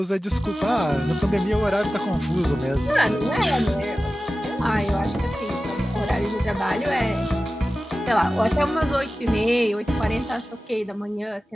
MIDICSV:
0, 0, Header, 1, 6, 480
1, 0, Start_track
1, 0, Key_signature, 5, "minor"
1, 0, Tempo, 304105
1, 486, Time_signature, 4, 2, 24, 8
1, 18216, End_track
2, 0, Start_track
2, 0, Title_t, "Transistor combo organ"
2, 0, Program_c, 0, 18
2, 494, Note_on_c, 0, 59, 81
2, 600, Note_off_c, 0, 59, 0
2, 719, Note_on_c, 0, 63, 80
2, 1171, Note_off_c, 0, 63, 0
2, 1194, Note_on_c, 0, 63, 85
2, 1305, Note_off_c, 0, 63, 0
2, 1409, Note_on_c, 0, 66, 80
2, 1876, Note_off_c, 0, 66, 0
2, 2149, Note_on_c, 0, 68, 87
2, 2263, Note_off_c, 0, 68, 0
2, 2393, Note_on_c, 0, 68, 90
2, 3304, Note_off_c, 0, 68, 0
2, 4362, Note_on_c, 0, 59, 75
2, 4572, Note_on_c, 0, 63, 85
2, 4576, Note_off_c, 0, 59, 0
2, 5024, Note_off_c, 0, 63, 0
2, 5067, Note_on_c, 0, 63, 81
2, 5288, Note_off_c, 0, 63, 0
2, 5290, Note_on_c, 0, 66, 87
2, 5743, Note_off_c, 0, 66, 0
2, 6031, Note_on_c, 0, 68, 93
2, 6246, Note_off_c, 0, 68, 0
2, 6265, Note_on_c, 0, 68, 91
2, 7162, Note_off_c, 0, 68, 0
2, 8193, Note_on_c, 0, 71, 104
2, 8413, Note_on_c, 0, 73, 94
2, 8435, Note_off_c, 0, 71, 0
2, 8897, Note_on_c, 0, 71, 90
2, 8912, Note_off_c, 0, 73, 0
2, 9109, Note_off_c, 0, 71, 0
2, 9128, Note_on_c, 0, 71, 84
2, 9239, Note_off_c, 0, 71, 0
2, 9400, Note_on_c, 0, 68, 86
2, 9614, Note_off_c, 0, 68, 0
2, 9620, Note_on_c, 0, 71, 100
2, 9728, Note_off_c, 0, 71, 0
2, 9859, Note_on_c, 0, 71, 86
2, 10305, Note_off_c, 0, 71, 0
2, 10363, Note_on_c, 0, 70, 89
2, 10585, Note_on_c, 0, 68, 92
2, 10597, Note_off_c, 0, 70, 0
2, 10691, Note_off_c, 0, 68, 0
2, 10807, Note_on_c, 0, 66, 88
2, 11043, Note_on_c, 0, 64, 84
2, 11059, Note_off_c, 0, 66, 0
2, 11717, Note_off_c, 0, 64, 0
2, 12017, Note_on_c, 0, 59, 80
2, 12124, Note_off_c, 0, 59, 0
2, 12245, Note_on_c, 0, 63, 81
2, 12354, Note_off_c, 0, 63, 0
2, 12513, Note_on_c, 0, 68, 88
2, 12726, Note_off_c, 0, 68, 0
2, 12739, Note_on_c, 0, 66, 84
2, 12845, Note_off_c, 0, 66, 0
2, 12982, Note_on_c, 0, 66, 78
2, 13644, Note_off_c, 0, 66, 0
2, 13707, Note_on_c, 0, 66, 76
2, 13810, Note_off_c, 0, 66, 0
2, 13925, Note_on_c, 0, 63, 94
2, 13929, Note_on_c, 0, 68, 96
2, 13937, Note_on_c, 0, 59, 98
2, 14079, Note_off_c, 0, 63, 0
2, 14081, Note_off_c, 0, 68, 0
2, 14086, Note_off_c, 0, 59, 0
2, 14634, Note_on_c, 0, 63, 88
2, 14635, Note_on_c, 0, 59, 85
2, 14638, Note_on_c, 0, 68, 98
2, 14792, Note_off_c, 0, 63, 0
2, 14793, Note_off_c, 0, 59, 0
2, 14794, Note_off_c, 0, 68, 0
2, 15604, Note_on_c, 0, 59, 89
2, 15607, Note_on_c, 0, 63, 89
2, 15608, Note_on_c, 0, 68, 89
2, 15757, Note_off_c, 0, 59, 0
2, 15759, Note_off_c, 0, 63, 0
2, 15759, Note_off_c, 0, 68, 0
2, 15829, Note_on_c, 0, 63, 79
2, 16058, Note_off_c, 0, 63, 0
2, 18216, End_track
3, 0, Start_track
3, 0, Title_t, "Upright piano"
3, 0, Program_c, 1, 0
3, 969, Note_on_c, 1, 59, 67
3, 978, Note_on_c, 1, 63, 66
3, 978, Note_on_c, 1, 68, 76
3, 1053, Note_off_c, 1, 59, 0
3, 1057, Note_off_c, 1, 63, 0
3, 1057, Note_off_c, 1, 68, 0
3, 1225, Note_on_c, 1, 59, 55
3, 1229, Note_on_c, 1, 63, 51
3, 1233, Note_on_c, 1, 70, 66
3, 1470, Note_off_c, 1, 59, 0
3, 1472, Note_off_c, 1, 63, 0
3, 1474, Note_off_c, 1, 70, 0
3, 1943, Note_on_c, 1, 59, 68
3, 1950, Note_on_c, 1, 63, 65
3, 1953, Note_on_c, 1, 68, 87
3, 2275, Note_off_c, 1, 59, 0
3, 2278, Note_off_c, 1, 63, 0
3, 2280, Note_off_c, 1, 68, 0
3, 2889, Note_on_c, 1, 59, 70
3, 2898, Note_on_c, 1, 63, 73
3, 2906, Note_on_c, 1, 68, 75
3, 2976, Note_off_c, 1, 59, 0
3, 2981, Note_off_c, 1, 63, 0
3, 2985, Note_off_c, 1, 68, 0
3, 3128, Note_on_c, 1, 59, 72
3, 3130, Note_on_c, 1, 63, 63
3, 3133, Note_on_c, 1, 68, 76
3, 3385, Note_off_c, 1, 59, 0
3, 3386, Note_off_c, 1, 63, 0
3, 3388, Note_off_c, 1, 68, 0
3, 3845, Note_on_c, 1, 59, 88
3, 3849, Note_on_c, 1, 63, 80
3, 3858, Note_on_c, 1, 66, 99
3, 4189, Note_off_c, 1, 59, 0
3, 4191, Note_off_c, 1, 63, 0
3, 4195, Note_off_c, 1, 66, 0
3, 4812, Note_on_c, 1, 59, 66
3, 4821, Note_on_c, 1, 63, 64
3, 4825, Note_on_c, 1, 71, 78
3, 4901, Note_off_c, 1, 59, 0
3, 4906, Note_off_c, 1, 63, 0
3, 4908, Note_off_c, 1, 71, 0
3, 5055, Note_on_c, 1, 59, 61
3, 5060, Note_on_c, 1, 63, 54
3, 5063, Note_on_c, 1, 71, 70
3, 5311, Note_off_c, 1, 59, 0
3, 5313, Note_off_c, 1, 63, 0
3, 5315, Note_off_c, 1, 71, 0
3, 5781, Note_on_c, 1, 59, 76
3, 5796, Note_on_c, 1, 63, 64
3, 5796, Note_on_c, 1, 71, 81
3, 6119, Note_off_c, 1, 59, 0
3, 6126, Note_off_c, 1, 63, 0
3, 6126, Note_off_c, 1, 71, 0
3, 6755, Note_on_c, 1, 59, 70
3, 6756, Note_on_c, 1, 63, 68
3, 6768, Note_on_c, 1, 68, 77
3, 6834, Note_off_c, 1, 59, 0
3, 6834, Note_off_c, 1, 63, 0
3, 6840, Note_off_c, 1, 68, 0
3, 6985, Note_on_c, 1, 59, 66
3, 7000, Note_on_c, 1, 63, 65
3, 7000, Note_on_c, 1, 68, 69
3, 7237, Note_off_c, 1, 59, 0
3, 7244, Note_off_c, 1, 63, 0
3, 7244, Note_off_c, 1, 68, 0
3, 7490, Note_on_c, 1, 80, 66
3, 7701, Note_off_c, 1, 80, 0
3, 7704, Note_on_c, 1, 59, 81
3, 7710, Note_on_c, 1, 63, 80
3, 7710, Note_on_c, 1, 75, 75
3, 7724, Note_on_c, 1, 68, 90
3, 7930, Note_off_c, 1, 75, 0
3, 7950, Note_on_c, 1, 78, 72
3, 8040, Note_off_c, 1, 59, 0
3, 8043, Note_off_c, 1, 63, 0
3, 8050, Note_off_c, 1, 68, 0
3, 8170, Note_off_c, 1, 78, 0
3, 8652, Note_on_c, 1, 59, 72
3, 8662, Note_on_c, 1, 64, 64
3, 8670, Note_on_c, 1, 68, 81
3, 8742, Note_off_c, 1, 59, 0
3, 8747, Note_off_c, 1, 64, 0
3, 8751, Note_off_c, 1, 68, 0
3, 8898, Note_on_c, 1, 59, 63
3, 8906, Note_on_c, 1, 64, 51
3, 8907, Note_on_c, 1, 70, 61
3, 9152, Note_off_c, 1, 59, 0
3, 9156, Note_off_c, 1, 64, 0
3, 9156, Note_off_c, 1, 70, 0
3, 9620, Note_on_c, 1, 59, 77
3, 9621, Note_on_c, 1, 64, 68
3, 9630, Note_on_c, 1, 70, 85
3, 9956, Note_off_c, 1, 59, 0
3, 9956, Note_off_c, 1, 64, 0
3, 9961, Note_off_c, 1, 70, 0
3, 10584, Note_on_c, 1, 59, 69
3, 10585, Note_on_c, 1, 64, 73
3, 10590, Note_on_c, 1, 68, 82
3, 10665, Note_off_c, 1, 59, 0
3, 10666, Note_off_c, 1, 64, 0
3, 10668, Note_off_c, 1, 68, 0
3, 10831, Note_on_c, 1, 59, 64
3, 10833, Note_on_c, 1, 64, 48
3, 10838, Note_on_c, 1, 68, 64
3, 11076, Note_off_c, 1, 59, 0
3, 11077, Note_off_c, 1, 64, 0
3, 11079, Note_off_c, 1, 68, 0
3, 11537, Note_on_c, 1, 59, 70
3, 11545, Note_on_c, 1, 64, 73
3, 11554, Note_on_c, 1, 68, 81
3, 11871, Note_off_c, 1, 59, 0
3, 11875, Note_off_c, 1, 64, 0
3, 11880, Note_off_c, 1, 68, 0
3, 12483, Note_on_c, 1, 59, 72
3, 12491, Note_on_c, 1, 63, 69
3, 12498, Note_on_c, 1, 66, 80
3, 12571, Note_off_c, 1, 59, 0
3, 12575, Note_off_c, 1, 63, 0
3, 12579, Note_off_c, 1, 66, 0
3, 12725, Note_on_c, 1, 59, 56
3, 12733, Note_on_c, 1, 63, 57
3, 12739, Note_on_c, 1, 66, 68
3, 12980, Note_off_c, 1, 59, 0
3, 12983, Note_off_c, 1, 63, 0
3, 12986, Note_off_c, 1, 66, 0
3, 13436, Note_on_c, 1, 59, 78
3, 13443, Note_on_c, 1, 66, 76
3, 13447, Note_on_c, 1, 63, 68
3, 13778, Note_off_c, 1, 59, 0
3, 13781, Note_off_c, 1, 66, 0
3, 13783, Note_off_c, 1, 63, 0
3, 13925, Note_on_c, 1, 68, 82
3, 13931, Note_on_c, 1, 59, 92
3, 13934, Note_on_c, 1, 63, 94
3, 14079, Note_off_c, 1, 68, 0
3, 14083, Note_off_c, 1, 59, 0
3, 14085, Note_off_c, 1, 63, 0
3, 14636, Note_on_c, 1, 63, 81
3, 14636, Note_on_c, 1, 68, 87
3, 14641, Note_on_c, 1, 59, 85
3, 14793, Note_off_c, 1, 63, 0
3, 14793, Note_off_c, 1, 68, 0
3, 14796, Note_off_c, 1, 59, 0
3, 15596, Note_on_c, 1, 59, 99
3, 15600, Note_on_c, 1, 68, 104
3, 15601, Note_on_c, 1, 63, 92
3, 15752, Note_off_c, 1, 59, 0
3, 15755, Note_off_c, 1, 63, 0
3, 15755, Note_off_c, 1, 68, 0
3, 15857, Note_on_c, 1, 63, 67
3, 15861, Note_on_c, 1, 59, 66
3, 15861, Note_on_c, 1, 68, 76
3, 16073, Note_off_c, 1, 63, 0
3, 16075, Note_off_c, 1, 59, 0
3, 16075, Note_off_c, 1, 68, 0
3, 18216, End_track
4, 0, Start_track
4, 0, Title_t, "Fingered electric bass"
4, 0, Program_c, 2, 33
4, 490, Note_on_c, 2, 32, 97
4, 681, Note_off_c, 2, 32, 0
4, 1448, Note_on_c, 2, 39, 95
4, 1834, Note_off_c, 2, 39, 0
4, 1927, Note_on_c, 2, 39, 97
4, 2122, Note_off_c, 2, 39, 0
4, 2405, Note_on_c, 2, 32, 96
4, 2601, Note_off_c, 2, 32, 0
4, 3367, Note_on_c, 2, 39, 108
4, 3756, Note_off_c, 2, 39, 0
4, 3859, Note_on_c, 2, 39, 96
4, 4051, Note_off_c, 2, 39, 0
4, 4328, Note_on_c, 2, 32, 99
4, 4525, Note_off_c, 2, 32, 0
4, 5320, Note_on_c, 2, 39, 90
4, 5698, Note_off_c, 2, 39, 0
4, 5789, Note_on_c, 2, 39, 93
4, 5979, Note_off_c, 2, 39, 0
4, 6272, Note_on_c, 2, 32, 98
4, 6461, Note_off_c, 2, 32, 0
4, 7240, Note_on_c, 2, 39, 87
4, 7618, Note_off_c, 2, 39, 0
4, 7709, Note_on_c, 2, 39, 98
4, 7899, Note_off_c, 2, 39, 0
4, 8188, Note_on_c, 2, 28, 97
4, 8378, Note_off_c, 2, 28, 0
4, 9132, Note_on_c, 2, 35, 102
4, 9519, Note_off_c, 2, 35, 0
4, 9618, Note_on_c, 2, 35, 93
4, 9811, Note_off_c, 2, 35, 0
4, 10095, Note_on_c, 2, 28, 100
4, 10288, Note_off_c, 2, 28, 0
4, 11049, Note_on_c, 2, 35, 96
4, 11435, Note_off_c, 2, 35, 0
4, 11526, Note_on_c, 2, 35, 87
4, 11721, Note_off_c, 2, 35, 0
4, 12002, Note_on_c, 2, 35, 99
4, 12198, Note_off_c, 2, 35, 0
4, 12974, Note_on_c, 2, 42, 90
4, 13356, Note_off_c, 2, 42, 0
4, 13435, Note_on_c, 2, 42, 87
4, 13632, Note_off_c, 2, 42, 0
4, 13916, Note_on_c, 2, 32, 96
4, 14100, Note_off_c, 2, 32, 0
4, 14640, Note_on_c, 2, 32, 89
4, 14821, Note_off_c, 2, 32, 0
4, 15594, Note_on_c, 2, 32, 78
4, 15776, Note_off_c, 2, 32, 0
4, 15833, Note_on_c, 2, 32, 94
4, 16060, Note_off_c, 2, 32, 0
4, 18216, End_track
5, 0, Start_track
5, 0, Title_t, "Two-headed folk drums"
5, 486, Note_on_c, 9, 36, 72
5, 644, Note_off_c, 9, 36, 0
5, 971, Note_on_c, 9, 37, 83
5, 1129, Note_off_c, 9, 37, 0
5, 1927, Note_on_c, 9, 36, 84
5, 1927, Note_on_c, 9, 37, 73
5, 2084, Note_off_c, 9, 36, 0
5, 2085, Note_off_c, 9, 37, 0
5, 2408, Note_on_c, 9, 36, 76
5, 2566, Note_off_c, 9, 36, 0
5, 2650, Note_on_c, 9, 37, 66
5, 2808, Note_off_c, 9, 37, 0
5, 2894, Note_on_c, 9, 37, 78
5, 3052, Note_off_c, 9, 37, 0
5, 3854, Note_on_c, 9, 36, 83
5, 3856, Note_on_c, 9, 37, 86
5, 4011, Note_off_c, 9, 36, 0
5, 4014, Note_off_c, 9, 37, 0
5, 4334, Note_on_c, 9, 36, 70
5, 4492, Note_off_c, 9, 36, 0
5, 4577, Note_on_c, 9, 37, 63
5, 4735, Note_off_c, 9, 37, 0
5, 4817, Note_on_c, 9, 37, 80
5, 4975, Note_off_c, 9, 37, 0
5, 5788, Note_on_c, 9, 36, 77
5, 5796, Note_on_c, 9, 37, 83
5, 5946, Note_off_c, 9, 36, 0
5, 5954, Note_off_c, 9, 37, 0
5, 6272, Note_on_c, 9, 36, 71
5, 6429, Note_off_c, 9, 36, 0
5, 6756, Note_on_c, 9, 37, 87
5, 6913, Note_off_c, 9, 37, 0
5, 7712, Note_on_c, 9, 36, 84
5, 7712, Note_on_c, 9, 37, 85
5, 7870, Note_off_c, 9, 36, 0
5, 7870, Note_off_c, 9, 37, 0
5, 8192, Note_on_c, 9, 36, 68
5, 8350, Note_off_c, 9, 36, 0
5, 8438, Note_on_c, 9, 37, 61
5, 8596, Note_off_c, 9, 37, 0
5, 8671, Note_on_c, 9, 37, 75
5, 8829, Note_off_c, 9, 37, 0
5, 9619, Note_on_c, 9, 36, 79
5, 9621, Note_on_c, 9, 37, 80
5, 9777, Note_off_c, 9, 36, 0
5, 9779, Note_off_c, 9, 37, 0
5, 10097, Note_on_c, 9, 36, 73
5, 10254, Note_off_c, 9, 36, 0
5, 10339, Note_on_c, 9, 37, 63
5, 10497, Note_off_c, 9, 37, 0
5, 10575, Note_on_c, 9, 37, 78
5, 10733, Note_off_c, 9, 37, 0
5, 11528, Note_on_c, 9, 36, 86
5, 11531, Note_on_c, 9, 37, 83
5, 11686, Note_off_c, 9, 36, 0
5, 11689, Note_off_c, 9, 37, 0
5, 12006, Note_on_c, 9, 36, 75
5, 12164, Note_off_c, 9, 36, 0
5, 12483, Note_on_c, 9, 37, 84
5, 12641, Note_off_c, 9, 37, 0
5, 13439, Note_on_c, 9, 36, 80
5, 13440, Note_on_c, 9, 37, 88
5, 13597, Note_off_c, 9, 36, 0
5, 13598, Note_off_c, 9, 37, 0
5, 13918, Note_on_c, 9, 36, 89
5, 14076, Note_off_c, 9, 36, 0
5, 14635, Note_on_c, 9, 36, 93
5, 14793, Note_off_c, 9, 36, 0
5, 15592, Note_on_c, 9, 36, 91
5, 15750, Note_off_c, 9, 36, 0
5, 15832, Note_on_c, 9, 36, 95
5, 15989, Note_off_c, 9, 36, 0
5, 18216, End_track
6, 0, Start_track
6, 0, Title_t, "Drums"
6, 483, Note_on_c, 9, 74, 64
6, 641, Note_off_c, 9, 74, 0
6, 964, Note_on_c, 9, 73, 62
6, 974, Note_on_c, 9, 63, 75
6, 1122, Note_off_c, 9, 73, 0
6, 1132, Note_off_c, 9, 63, 0
6, 1208, Note_on_c, 9, 73, 67
6, 1217, Note_on_c, 9, 63, 65
6, 1366, Note_off_c, 9, 73, 0
6, 1375, Note_off_c, 9, 63, 0
6, 1451, Note_on_c, 9, 74, 66
6, 1608, Note_off_c, 9, 74, 0
6, 1932, Note_on_c, 9, 73, 64
6, 1941, Note_on_c, 9, 63, 74
6, 2090, Note_off_c, 9, 73, 0
6, 2099, Note_off_c, 9, 63, 0
6, 2172, Note_on_c, 9, 73, 68
6, 2330, Note_off_c, 9, 73, 0
6, 2414, Note_on_c, 9, 74, 57
6, 2572, Note_off_c, 9, 74, 0
6, 2897, Note_on_c, 9, 73, 62
6, 2902, Note_on_c, 9, 63, 79
6, 3055, Note_off_c, 9, 73, 0
6, 3060, Note_off_c, 9, 63, 0
6, 3132, Note_on_c, 9, 73, 63
6, 3290, Note_off_c, 9, 73, 0
6, 3378, Note_on_c, 9, 74, 61
6, 3536, Note_off_c, 9, 74, 0
6, 3848, Note_on_c, 9, 73, 62
6, 3859, Note_on_c, 9, 63, 78
6, 4006, Note_off_c, 9, 73, 0
6, 4017, Note_off_c, 9, 63, 0
6, 4097, Note_on_c, 9, 73, 73
6, 4255, Note_off_c, 9, 73, 0
6, 4329, Note_on_c, 9, 74, 63
6, 4487, Note_off_c, 9, 74, 0
6, 4824, Note_on_c, 9, 63, 81
6, 4825, Note_on_c, 9, 73, 61
6, 4982, Note_off_c, 9, 63, 0
6, 4983, Note_off_c, 9, 73, 0
6, 5057, Note_on_c, 9, 73, 71
6, 5060, Note_on_c, 9, 63, 67
6, 5215, Note_off_c, 9, 73, 0
6, 5218, Note_off_c, 9, 63, 0
6, 5302, Note_on_c, 9, 74, 67
6, 5460, Note_off_c, 9, 74, 0
6, 5790, Note_on_c, 9, 73, 62
6, 5793, Note_on_c, 9, 63, 82
6, 5948, Note_off_c, 9, 73, 0
6, 5951, Note_off_c, 9, 63, 0
6, 6020, Note_on_c, 9, 73, 69
6, 6178, Note_off_c, 9, 73, 0
6, 6263, Note_on_c, 9, 74, 60
6, 6421, Note_off_c, 9, 74, 0
6, 6740, Note_on_c, 9, 73, 66
6, 6758, Note_on_c, 9, 63, 80
6, 6897, Note_off_c, 9, 73, 0
6, 6916, Note_off_c, 9, 63, 0
6, 6988, Note_on_c, 9, 73, 62
6, 7008, Note_on_c, 9, 63, 82
6, 7145, Note_off_c, 9, 73, 0
6, 7166, Note_off_c, 9, 63, 0
6, 7240, Note_on_c, 9, 74, 60
6, 7322, Note_on_c, 9, 63, 75
6, 7397, Note_off_c, 9, 74, 0
6, 7480, Note_off_c, 9, 63, 0
6, 7494, Note_on_c, 9, 64, 82
6, 7652, Note_off_c, 9, 64, 0
6, 7711, Note_on_c, 9, 73, 62
6, 7869, Note_off_c, 9, 73, 0
6, 7952, Note_on_c, 9, 73, 65
6, 7970, Note_on_c, 9, 64, 96
6, 8110, Note_off_c, 9, 73, 0
6, 8123, Note_off_c, 9, 64, 0
6, 8123, Note_on_c, 9, 64, 93
6, 8195, Note_on_c, 9, 74, 56
6, 8197, Note_on_c, 9, 65, 63
6, 8280, Note_off_c, 9, 64, 0
6, 8352, Note_off_c, 9, 74, 0
6, 8355, Note_off_c, 9, 65, 0
6, 8665, Note_on_c, 9, 73, 68
6, 8677, Note_on_c, 9, 63, 72
6, 8680, Note_on_c, 9, 65, 62
6, 8823, Note_off_c, 9, 73, 0
6, 8835, Note_off_c, 9, 63, 0
6, 8838, Note_off_c, 9, 65, 0
6, 8905, Note_on_c, 9, 73, 64
6, 8906, Note_on_c, 9, 63, 64
6, 8913, Note_on_c, 9, 65, 58
6, 9063, Note_off_c, 9, 73, 0
6, 9064, Note_off_c, 9, 63, 0
6, 9071, Note_off_c, 9, 65, 0
6, 9144, Note_on_c, 9, 65, 73
6, 9145, Note_on_c, 9, 74, 67
6, 9301, Note_off_c, 9, 65, 0
6, 9303, Note_off_c, 9, 74, 0
6, 9622, Note_on_c, 9, 65, 62
6, 9622, Note_on_c, 9, 66, 63
6, 9625, Note_on_c, 9, 63, 86
6, 9625, Note_on_c, 9, 73, 68
6, 9779, Note_off_c, 9, 65, 0
6, 9779, Note_off_c, 9, 66, 0
6, 9783, Note_off_c, 9, 63, 0
6, 9783, Note_off_c, 9, 73, 0
6, 9861, Note_on_c, 9, 73, 71
6, 9863, Note_on_c, 9, 65, 66
6, 10019, Note_off_c, 9, 73, 0
6, 10021, Note_off_c, 9, 65, 0
6, 10093, Note_on_c, 9, 65, 63
6, 10093, Note_on_c, 9, 74, 60
6, 10250, Note_off_c, 9, 74, 0
6, 10251, Note_off_c, 9, 65, 0
6, 10570, Note_on_c, 9, 73, 65
6, 10577, Note_on_c, 9, 65, 58
6, 10586, Note_on_c, 9, 63, 72
6, 10728, Note_off_c, 9, 73, 0
6, 10735, Note_off_c, 9, 65, 0
6, 10744, Note_off_c, 9, 63, 0
6, 10807, Note_on_c, 9, 73, 62
6, 10813, Note_on_c, 9, 65, 67
6, 10823, Note_on_c, 9, 63, 69
6, 10965, Note_off_c, 9, 73, 0
6, 10970, Note_off_c, 9, 65, 0
6, 10981, Note_off_c, 9, 63, 0
6, 11049, Note_on_c, 9, 74, 70
6, 11054, Note_on_c, 9, 65, 73
6, 11207, Note_off_c, 9, 74, 0
6, 11212, Note_off_c, 9, 65, 0
6, 11530, Note_on_c, 9, 65, 62
6, 11532, Note_on_c, 9, 73, 58
6, 11545, Note_on_c, 9, 63, 78
6, 11688, Note_off_c, 9, 65, 0
6, 11690, Note_off_c, 9, 73, 0
6, 11703, Note_off_c, 9, 63, 0
6, 11767, Note_on_c, 9, 73, 73
6, 11773, Note_on_c, 9, 65, 60
6, 11925, Note_off_c, 9, 73, 0
6, 11931, Note_off_c, 9, 65, 0
6, 12005, Note_on_c, 9, 65, 71
6, 12010, Note_on_c, 9, 74, 58
6, 12163, Note_off_c, 9, 65, 0
6, 12168, Note_off_c, 9, 74, 0
6, 12472, Note_on_c, 9, 73, 63
6, 12494, Note_on_c, 9, 65, 61
6, 12495, Note_on_c, 9, 63, 68
6, 12630, Note_off_c, 9, 73, 0
6, 12651, Note_off_c, 9, 65, 0
6, 12653, Note_off_c, 9, 63, 0
6, 12725, Note_on_c, 9, 73, 65
6, 12726, Note_on_c, 9, 65, 62
6, 12736, Note_on_c, 9, 63, 64
6, 12883, Note_off_c, 9, 73, 0
6, 12884, Note_off_c, 9, 65, 0
6, 12894, Note_off_c, 9, 63, 0
6, 12961, Note_on_c, 9, 65, 62
6, 12962, Note_on_c, 9, 74, 64
6, 13119, Note_off_c, 9, 65, 0
6, 13120, Note_off_c, 9, 74, 0
6, 13430, Note_on_c, 9, 65, 60
6, 13445, Note_on_c, 9, 63, 75
6, 13445, Note_on_c, 9, 73, 58
6, 13588, Note_off_c, 9, 65, 0
6, 13603, Note_off_c, 9, 63, 0
6, 13603, Note_off_c, 9, 73, 0
6, 13673, Note_on_c, 9, 65, 62
6, 13675, Note_on_c, 9, 73, 74
6, 13831, Note_off_c, 9, 65, 0
6, 13833, Note_off_c, 9, 73, 0
6, 13909, Note_on_c, 9, 65, 92
6, 13912, Note_on_c, 9, 74, 95
6, 13923, Note_on_c, 9, 63, 92
6, 14067, Note_off_c, 9, 65, 0
6, 14070, Note_off_c, 9, 74, 0
6, 14081, Note_off_c, 9, 63, 0
6, 14623, Note_on_c, 9, 74, 95
6, 14626, Note_on_c, 9, 65, 88
6, 14637, Note_on_c, 9, 63, 83
6, 14781, Note_off_c, 9, 74, 0
6, 14784, Note_off_c, 9, 65, 0
6, 14795, Note_off_c, 9, 63, 0
6, 15587, Note_on_c, 9, 74, 93
6, 15590, Note_on_c, 9, 63, 97
6, 15591, Note_on_c, 9, 65, 86
6, 15745, Note_off_c, 9, 74, 0
6, 15748, Note_off_c, 9, 63, 0
6, 15749, Note_off_c, 9, 65, 0
6, 15829, Note_on_c, 9, 66, 91
6, 15832, Note_on_c, 9, 74, 84
6, 15836, Note_on_c, 9, 64, 94
6, 15987, Note_off_c, 9, 66, 0
6, 15990, Note_off_c, 9, 74, 0
6, 15993, Note_off_c, 9, 64, 0
6, 18216, End_track
0, 0, End_of_file